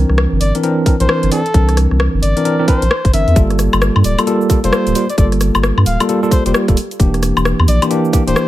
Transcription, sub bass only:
0.09 0.26 C2 medium
0.32 0.39 G1 medium
0.40 0.52 G1 medium
1.00 1.07 A#1 loud
1.23 1.30 G1 medium
1.54 1.87 C2 loud
1.91 2.08 C2 medium
2.14 2.21 G1 medium
2.22 2.34 G1 loud
2.82 2.89 A#1 medium
3.05 3.12 G1 medium
3.13 3.25 G1 loud
3.27 3.34 E2 loud
3.36 3.68 G1 medium
3.73 3.90 G1 medium
3.96 4.03 G2 medium
4.04 4.16 D1 loud
4.64 4.71 F1 medium
4.87 4.94 D1 medium
5.18 5.50 G1 loud
5.55 5.72 G1 medium
5.77 5.84 G2 medium
5.86 5.97 D1 loud
6.46 6.53 F1 medium
6.68 6.75 D1 medium
7.00 7.32 E1 loud
7.36 7.54 E1 medium
7.59 7.66 E2 medium
7.68 7.79 A#1 loud
8.27 8.34 D1 medium

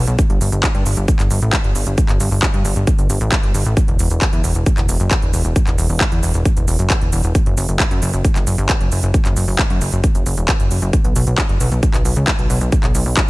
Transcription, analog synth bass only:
0.07 0.17 B1 medium
0.30 0.39 G1 medium
0.41 0.50 G1 loud
0.52 0.62 G1 medium
0.75 0.84 G2 medium
0.86 0.95 G1 loud
0.97 1.06 G1 medium
1.19 1.29 G1 medium
1.31 1.40 G1 loud
1.42 1.51 A1 loud
1.64 1.74 G1 medium
1.75 1.85 G1 loud
1.87 1.96 G1 medium
2.09 2.18 G1 medium
2.20 2.30 G1 loud
2.31 2.41 G1 medium
2.54 2.63 G2 medium
2.65 2.74 G1 loud
2.76 2.86 G1 medium
2.99 3.08 G1 medium
3.10 3.19 G1 loud
3.21 3.30 A1 medium
3.43 3.53 G1 medium
3.55 3.64 G1 loud
3.66 3.75 A1 medium
3.88 3.97 E1 medium
3.99 4.09 E1 loud
4.10 4.20 E1 medium
4.33 4.42 E2 medium
4.44 4.53 E1 loud
4.55 4.65 E1 medium
4.78 4.87 E1 medium
4.89 4.98 E1 loud
5.00 5.09 F#1 medium
5.22 5.32 E1 medium
5.34 5.43 E1 loud
5.45 5.54 E1 medium
5.67 5.77 E1 medium
5.78 5.88 E1 loud
5.89 5.99 E1 medium
6.12 6.21 E2 medium
6.23 6.32 E1 loud
6.34 6.44 E1 medium
6.57 6.66 E1 medium
6.68 6.77 E1 loud
6.79 6.88 F#1 loud
7.01 7.11 E1 medium
7.13 7.22 E1 loud
7.24 7.33 E1 medium
7.46 7.56 F#1 medium
7.57 7.67 F#1 loud
7.69 7.78 F#1 medium
7.91 8.00 F#2 medium
8.02 8.12 F#1 loud
8.13 8.23 F#1 medium
8.36 8.45 F#1 medium
8.47 8.56 F#1 loud
8.58 8.68 G1 loud
8.81 8.90 F#1 medium
8.92 9.01 F#1 loud
9.03 9.12 F#1 medium
9.25 9.35 F#1 medium
9.37 9.46 F#1 loud
9.48 9.57 F#1 medium
9.70 9.80 F#2 medium
9.81 9.91 F#1 loud
9.93 10.02 F#1 medium
10.15 10.24 F#1 medium
10.26 10.36 F#1 loud
10.37 10.47 E1 loud
10.60 10.69 F#1 medium
10.71 10.80 F#1 loud
10.82 10.92 F#1 medium
11.05 11.14 B1 medium
11.16 11.25 B1 loud
11.27 11.36 B1 medium
11.49 11.59 F#1 medium
11.60 11.70 B1 loud
11.72 11.81 B1 medium
11.94 12.03 B1 medium
12.05 12.15 B1 loud
12.16 12.26 C#2 loud
12.39 12.48 B1 medium
12.50 12.59 B1 loud
12.61 12.71 B1 medium
12.84 12.93 B1 medium
12.95 13.04 B1 loud
13.06 13.15 B1 medium

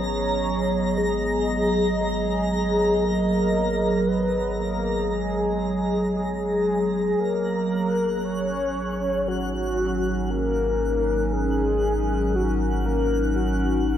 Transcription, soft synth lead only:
0.00 0.99 C#5 loud
0.97 2.00 G#4 medium
2.01 3.06 G#4 loud
3.04 4.09 A#4 medium
4.08 4.60 B4 loud
4.59 5.13 A#4 loud
5.11 6.15 G#4 medium
6.16 7.21 G#4 medium
7.19 8.26 A#4 loud
8.25 9.29 C#5 loud
9.28 10.32 F#4 medium
10.30 11.34 A#4 loud
11.33 12.37 G#4 loud
12.35 12.87 F#4 medium
12.86 13.35 A#4 loud
13.35 13.97 F#4 medium

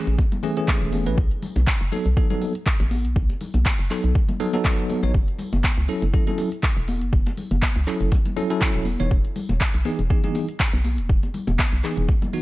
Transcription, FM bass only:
0.07 0.17 A1 medium
0.82 1.08 E1 medium
1.07 1.16 A1 loud
1.18 1.29 B1 medium
1.56 1.66 B1 loud
1.81 1.90 F#1 medium
2.06 2.15 B1 medium
2.80 3.06 A1 medium
3.05 3.14 B1 loud
3.16 3.28 B1 medium
3.54 3.64 B1 medium
3.79 3.89 F#1 medium
4.04 4.14 B1 medium
5.03 5.13 A1 medium
5.14 5.26 F#1 medium
5.53 5.62 F#1 medium
5.78 5.87 C#2 medium
6.02 6.12 F#1 medium
6.77 7.03 E1 medium
7.02 7.11 F#1 loud
7.13 7.24 F#1 loud
7.51 7.61 F#1 loud
7.76 7.85 C#2 medium
8.01 8.10 F#1 medium
8.75 8.96 E1 medium
9.00 9.09 E1 loud
9.11 9.23 E1 loud
9.49 9.59 E1 medium
9.74 9.84 B1 medium
9.99 10.09 E1 medium
10.73 11.00 B1 medium
10.98 11.08 E1 loud
11.09 11.21 E1 loud
11.48 11.57 E1 loud
11.73 11.82 B1 medium
11.97 12.07 E1 medium

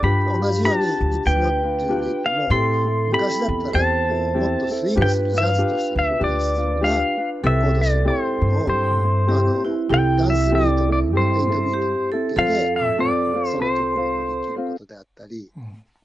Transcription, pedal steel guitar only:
0.04 0.65 B5 loud
0.65 1.23 A5 medium
1.27 2.28 G5 medium
2.26 2.52 F5 medium
2.51 3.14 C6 loud
3.14 3.75 B5 medium
3.75 4.68 A5 medium
5.02 5.11 G5 loud
5.38 5.93 F5 medium
5.99 6.23 E5 medium
6.24 6.86 D5 medium
6.84 7.29 F5 loud
7.47 7.83 E5 loud
7.81 8.07 D5 medium
8.08 8.68 C5 medium
8.69 9.62 C5 medium
9.94 10.29 G5 loud
10.30 10.54 E5 medium
10.55 10.91 D5 medium
10.92 10.99 D5 medium
11.17 12.09 C5 medium
12.39 12.75 F5 loud
12.76 13.00 E5 medium
13.00 13.48 D5 medium
13.48 13.61 C5 medium
13.62 14.54 C5 medium

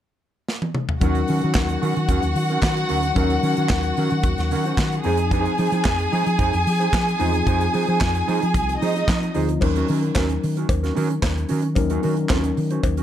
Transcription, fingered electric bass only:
1.02 1.22 D#2 loud
1.29 1.40 D#3 medium
1.44 1.57 D#3 medium
1.55 1.76 D#2 medium
1.83 1.93 D#3 medium
1.97 2.06 D#3 medium
2.09 2.20 D#2 medium
2.23 2.33 D#2 medium
2.35 2.56 D#3 medium
2.63 2.83 D#3 medium
2.90 3.10 D2 medium
3.16 3.37 D#2 medium
3.43 3.54 D#3 medium
3.58 3.67 D#3 medium
3.70 3.90 D#2 medium
3.97 4.08 D#3 medium
4.12 4.21 D#3 loud
4.24 4.35 D#2 loud
4.39 4.53 D#2 medium
4.51 4.72 D#3 medium
4.78 4.98 D#3 medium
5.05 5.46 F2 medium
5.59 5.69 F3 medium
5.72 5.82 F3 medium
5.86 6.06 F2 medium
6.13 6.23 F3 medium
6.27 6.36 F3 medium
6.39 6.50 F2 medium
6.54 6.63 F2 medium
6.67 6.87 F3 medium
6.93 7.13 F3 medium
7.20 7.40 E2 medium
7.47 7.67 F2 loud
7.74 7.85 F3 medium
7.88 7.98 F3 medium
8.01 8.21 F2 medium
8.28 8.39 F3 medium
8.43 8.56 F3 medium
8.55 8.75 C2 loud
8.82 9.02 F3 medium
9.08 9.28 F3 loud
9.36 9.56 D2 medium
9.62 9.82 D#2 loud
9.89 10.09 D#3 medium
10.16 10.36 D#2 medium
10.44 10.63 D#3 medium
10.69 10.90 D#2 medium
10.97 11.17 D#3 medium
11.23 11.43 D#2 medium
11.51 11.78 D#3 medium
11.77 11.97 D#2 loud
12.04 12.24 D#3 medium
12.31 12.51 D#2 medium
12.58 12.78 D#3 medium
12.84 13.02 D#2 medium

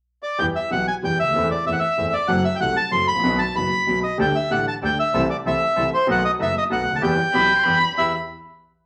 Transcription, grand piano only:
0.38 0.52 E2 medium
0.38 0.53 E3 medium
0.38 0.52 G3 medium
0.38 0.53 B3 soft
0.38 0.53 G4 medium
0.70 0.84 B1 soft
0.70 0.84 B2 soft
0.70 0.84 E3 soft
0.70 0.84 G3 soft
0.70 0.84 B3 soft
0.70 0.85 G4 soft
1.02 1.16 E2 soft
1.02 1.16 E3 soft
1.02 1.16 G3 soft
1.02 1.16 B3 soft
1.02 1.16 G4 soft
1.22 1.27 C#2 soft
1.27 1.31 D2 medium
1.27 1.35 D#2 medium
1.34 1.48 E2 medium
1.34 1.48 E3 medium
1.34 1.48 A3 medium
1.34 1.48 C4 medium
1.34 1.48 A4 medium
1.65 1.79 E2 medium
1.65 1.79 E3 medium
1.65 1.79 A3 soft
1.65 1.79 C4 soft
1.65 1.79 A4 soft
1.97 2.11 E2 soft
1.97 2.11 E3 soft
1.97 2.11 A3 soft
1.97 2.11 C4 soft
1.97 2.11 A4 soft
2.28 2.42 F#2 medium
2.28 2.42 F#3 medium
2.28 2.42 A3 medium
2.28 2.42 C4 medium
2.28 2.42 A4 medium
2.60 2.73 C2 soft
2.60 2.73 C3 medium
2.60 2.73 F#3 soft
2.60 2.73 A3 soft
2.60 2.73 C4 soft
2.60 2.74 A4 soft
2.91 3.05 F#2 soft
2.91 3.05 F#3 medium
2.91 3.05 A3 soft
2.91 3.05 C4 soft
2.91 3.05 A4 soft
3.12 3.15 G#1 soft
3.16 3.20 A1 medium
3.16 3.23 A#1 medium
3.23 3.37 B1 medium
3.23 3.37 B2 medium
3.23 3.37 D#3 medium
3.23 3.37 F#3 medium
3.23 3.37 B3 medium
3.23 3.37 F#4 medium
3.55 3.69 F#1 soft
3.55 3.68 F#2 medium
3.55 3.68 D#3 soft
3.55 3.69 F#3 soft
3.55 3.69 B3 soft
3.55 3.69 F#4 soft
3.87 4.00 B1 soft
3.87 4.00 B2 soft
3.87 4.00 D#3 soft
3.87 4.00 F#3 soft
3.87 4.00 B3 soft
3.87 4.00 F#4 soft
4.18 4.32 D2 medium
4.18 4.32 D3 medium
4.18 4.32 G3 medium
4.18 4.32 A3 medium
4.18 4.32 G4 medium
4.50 4.64 A1 soft
4.50 4.64 A2 soft
4.50 4.64 D3 soft
4.50 4.64 G3 soft
4.50 4.64 A3 soft
4.50 4.64 G4 soft
4.82 4.96 D2 soft
4.82 4.95 D3 soft
4.82 4.96 G3 soft
4.82 4.96 A3 soft
4.82 4.96 G4 soft
5.14 5.27 C2 medium
5.14 5.27 C3 medium
5.14 5.27 E3 medium
5.14 5.27 A3 medium
5.14 5.27 C4 medium
5.14 5.27 A4 medium
5.45 5.58 C2 soft
5.45 5.58 C3 medium
5.45 5.58 E3 soft
5.45 5.58 A3 soft
5.45 5.58 C4 soft
5.45 5.58 A4 soft
5.77 5.90 C2 medium
5.77 5.90 C3 soft
5.77 5.90 E3 soft
5.77 5.90 A3 soft
5.77 5.90 C4 soft
5.77 5.90 A4 soft
6.07 6.20 B1 medium
6.07 6.20 B2 medium
6.07 6.20 D#3 medium
6.07 6.20 A3 medium
6.07 6.20 B3 medium
6.07 6.21 F#4 medium
6.39 6.52 F#1 medium
6.39 6.52 F#2 soft
6.39 6.52 D#3 soft
6.39 6.52 A3 soft
6.39 6.52 B3 soft
6.39 6.52 F#4 soft
6.70 6.83 B1 soft
6.70 6.83 B2 soft
6.70 6.83 D#3 soft
6.70 6.83 A3 soft
6.70 6.83 B3 soft
6.70 6.84 F#4 soft
6.90 6.94 C#2 soft
6.90 6.98 D2 medium
6.99 7.02 D#2 medium
6.99 7.15 E2 medium
6.99 7.15 E3 medium
6.99 7.15 G3 medium
6.99 7.15 B3 medium
6.99 7.15 G4 medium
7.33 7.47 B1 medium
7.33 7.47 B2 medium
7.33 7.47 E3 soft
7.33 7.47 G3 soft
7.33 7.47 B3 soft
7.33 7.47 G4 soft
7.65 7.79 E2 soft
7.65 7.79 E3 soft
7.65 7.79 G3 soft
7.65 7.79 B3 soft
7.65 7.79 G4 soft
7.98 8.11 E2 soft
7.98 8.11 B3 soft
7.98 8.11 E4 soft
7.98 8.11 G4 soft

